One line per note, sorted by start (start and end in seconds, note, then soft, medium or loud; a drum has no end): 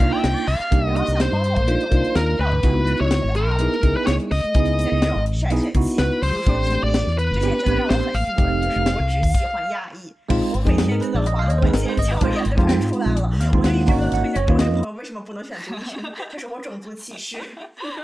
0.00 0.10 C2 medium
0.00 0.44 A#3 medium
0.00 0.44 D4 medium
0.00 0.45 D#4 medium
0.00 0.45 F4 medium
0.00 0.10 F5 medium
0.00 kick medium
0.00 closed hi-hat soft
0.12 0.45 G5 medium
0.24 0.34 C2 medium
0.24 snare medium
0.24 closed hi-hat medium
0.37 closed hi-hat soft
0.47 0.58 C2 medium
0.47 0.96 F5 medium
0.47 open hi-hat medium
0.61 closed hi-hat soft
0.71 1.01 C2 medium
0.71 1.31 A#3 medium
0.71 1.31 D4 medium
0.71 1.31 D#4 medium
0.71 1.32 G4 medium
0.71 kick loud
0.71 closed hi-hat medium
0.96 1.18 D#5 medium
0.96 closed hi-hat medium
1.08 1.27 C2 medium
1.20 2.16 C5 medium
1.20 snare loud
1.20 closed hi-hat medium
1.32 1.58 G2 medium
1.44 closed hi-hat medium
1.56 1.76 A#1 medium
1.56 kick medium
1.56 closed hi-hat soft
1.67 1.82 A#3 medium
1.67 1.83 D4 medium
1.67 1.83 D#4 medium
1.67 1.83 F4 medium
1.67 closed hi-hat medium
1.81 closed hi-hat soft
1.91 2.02 C2 medium
1.91 2.35 A#3 medium
1.91 2.36 D4 medium
1.91 2.36 D#4 medium
1.91 2.36 F4 medium
1.91 kick medium
1.91 closed hi-hat medium
2.04 closed hi-hat soft
2.15 2.37 D#2 medium
2.15 2.40 A#4 medium
2.15 snare loud
2.15 closed hi-hat medium
2.39 2.61 D2 medium
2.39 3.01 B4 medium
2.39 high tom soft
2.52 floor tom medium
2.63 2.93 C#2 medium
2.63 3.23 B3 medium
2.63 3.23 D#4 medium
2.63 3.23 E4 medium
2.63 3.23 F#4 medium
2.63 kick medium
2.63 closed hi-hat medium
2.87 closed hi-hat medium
3.00 3.19 C#2 medium
3.00 3.33 C#5 medium
3.11 snare loud
3.11 closed hi-hat medium
3.24 3.48 G#1 medium
3.35 3.96 A#4 medium
3.35 closed hi-hat medium
3.48 3.67 B1 medium
3.59 3.74 B3 medium
3.59 3.75 D#4 medium
3.59 3.75 E4 medium
3.59 3.75 G#4 medium
3.59 closed hi-hat medium
3.83 3.93 C#2 medium
3.83 4.27 B3 medium
3.83 4.28 D#4 medium
3.83 4.28 E4 medium
3.83 4.28 G#4 medium
3.83 kick medium
3.83 closed hi-hat soft
3.97 4.07 B4 medium
4.07 4.18 C#2 medium
4.07 4.13 C#5 medium
4.07 snare medium
4.07 closed hi-hat medium
4.20 closed hi-hat soft
4.31 4.41 C#2 medium
4.31 5.23 D#5 medium
4.31 open hi-hat medium
4.44 muted fretless electric bass stroke soft
4.44 closed hi-hat soft
4.54 4.85 C#2 medium
4.54 5.14 B3 medium
4.54 5.14 D#4 medium
4.54 5.15 E4 medium
4.54 5.15 G#4 medium
4.54 kick loud
4.54 closed hi-hat medium
4.79 closed hi-hat medium
4.92 5.11 C#2 medium
5.02 snare loud
5.02 closed hi-hat medium
5.16 5.40 G#1 medium
5.26 closed hi-hat medium
5.39 5.59 B1 medium
5.39 closed hi-hat soft
5.50 5.66 B3 medium
5.50 5.66 D#4 medium
5.50 5.67 E4 medium
5.50 5.67 G#4 medium
5.50 closed hi-hat medium
5.63 closed hi-hat soft
5.75 5.85 C#2 medium
5.75 6.19 B3 medium
5.75 6.20 D#4 medium
5.75 6.20 E4 medium
5.75 6.20 F#4 medium
5.75 kick medium
5.75 closed hi-hat medium
5.87 closed hi-hat soft
5.98 6.09 C#2 medium
5.98 6.21 B4 medium
5.98 snare loud
5.98 closed hi-hat medium
6.22 6.33 C#2 medium
6.22 6.83 C5 medium
6.22 open hi-hat medium
6.46 6.76 A1 medium
6.46 7.06 A3 medium
6.46 7.07 C4 medium
6.46 7.07 D4 medium
6.46 7.07 G4 medium
6.46 kick loud
6.46 closed hi-hat medium
6.70 snare soft
6.70 closed hi-hat medium
6.83 7.02 A1 medium
6.83 7.18 D5 medium
6.94 snare loud
6.94 closed hi-hat medium
7.07 7.32 E2 medium
7.07 snare soft
7.18 7.90 B4 medium
7.18 closed hi-hat medium
7.31 7.50 G1 medium
7.41 7.57 B3 medium
7.41 7.57 C4 medium
7.41 7.58 D4 medium
7.41 7.58 G4 medium
7.41 closed hi-hat medium
7.65 7.77 A1 medium
7.65 8.10 B3 medium
7.65 8.11 C4 medium
7.65 8.11 D4 medium
7.65 8.11 G4 medium
7.65 kick medium
7.65 closed hi-hat medium
7.90 8.01 A1 medium
7.90 8.15 C5 medium
7.90 snare loud
7.90 closed hi-hat medium
8.03 closed hi-hat soft
8.14 8.25 A1 medium
8.14 9.78 F5 medium
8.14 open hi-hat medium
8.27 muted fretless electric bass stroke soft
8.27 closed hi-hat soft
8.36 8.68 F1 medium
8.36 8.97 A3 medium
8.36 8.98 C4 medium
8.36 8.98 D#4 medium
8.36 8.98 G4 medium
8.36 kick loud
8.36 closed hi-hat medium
8.63 closed hi-hat medium
8.76 8.95 F1 medium
8.86 snare loud
8.86 closed hi-hat medium
9.00 9.23 C2 medium
9.10 closed hi-hat medium
9.23 9.32 D#2 medium
9.23 kick medium
9.23 closed hi-hat soft
9.34 kick medium
9.34 crash medium
10.29 10.41 A#1 medium
10.29 10.51 G#3 medium
10.29 10.52 C4 medium
10.29 10.52 D#4 medium
10.29 10.52 F4 medium
10.29 kick loud
10.29 crash medium
10.54 10.65 G#1 medium
10.54 closed hi-hat medium
10.65 10.90 F2 medium
10.65 11.24 G#3 medium
10.65 11.24 C4 medium
10.65 11.25 D#4 medium
10.65 11.25 G#4 medium
10.65 kick medium
10.78 snare loud
10.78 closed hi-hat medium
10.90 11.00 G#2 medium
10.90 11.02 A#4 medium
11.01 11.14 B4 medium
11.01 closed hi-hat medium
11.15 11.50 A#1 medium
11.15 11.26 D5 medium
11.26 11.39 D#5 medium
11.26 closed hi-hat medium
11.39 11.50 F5 medium
11.50 11.69 D#2 medium
11.50 11.58 D#5 medium
11.50 closed hi-hat medium
11.58 11.98 G#3 medium
11.58 11.66 C5 medium
11.62 11.98 C4 medium
11.62 11.99 D#4 medium
11.62 11.99 G#4 medium
11.62 kick medium
11.67 11.74 B4 medium
11.73 11.84 G#1 medium
11.73 11.87 A#4 medium
11.73 snare loud
11.73 closed hi-hat medium
11.89 11.98 C5 medium
11.97 12.17 G#1 medium
11.97 12.10 D#5 loud
11.97 kick medium
11.97 open hi-hat medium
12.12 12.22 B4 medium
12.20 12.32 A#1 medium
12.20 12.43 G#3 medium
12.20 12.43 C4 medium
12.20 12.44 D#4 medium
12.20 12.44 F4 medium
12.20 12.35 C5 medium
12.20 kick loud
12.20 closed hi-hat medium
12.36 12.42 D#5 medium
12.45 12.56 G#1 medium
12.45 closed hi-hat medium
12.57 12.82 F2 medium
12.57 13.15 G#3 medium
12.57 13.16 C4 medium
12.57 13.16 D#4 medium
12.57 13.16 F4 medium
12.57 kick medium
12.69 snare loud
12.69 closed hi-hat medium
12.82 12.91 G#2 medium
12.93 closed hi-hat medium
13.06 13.41 A#1 medium
13.17 closed hi-hat medium
13.41 13.60 D#2 medium
13.41 13.63 F5 medium
13.41 snare soft
13.41 closed hi-hat medium
13.53 13.88 G#3 medium
13.53 13.88 C4 medium
13.53 13.87 D#4 medium
13.53 13.89 F4 medium
13.53 kick medium
13.64 13.90 D#2 medium
13.64 14.09 F#5 medium
13.64 snare loud
13.64 closed hi-hat medium
13.77 snare soft
13.87 14.08 G#1 medium
13.87 14.35 A#3 medium
13.87 14.35 C#4 medium
13.87 14.36 D#4 medium
13.87 14.36 F#4 medium
13.87 kick loud
13.87 open hi-hat medium
14.12 14.22 G#1 medium
14.12 14.36 F#5 medium
14.12 closed hi-hat medium
14.36 14.46 F#1 medium
14.36 14.59 C#5 medium
14.36 closed hi-hat medium
14.48 14.72 D#2 medium
14.48 14.85 A#3 medium
14.48 14.85 C#4 medium
14.48 14.85 D#4 medium
14.48 14.85 F4 medium
14.48 kick medium
14.59 14.85 D#5 medium
14.59 snare loud
14.59 closed hi-hat medium
14.72 14.81 F2 medium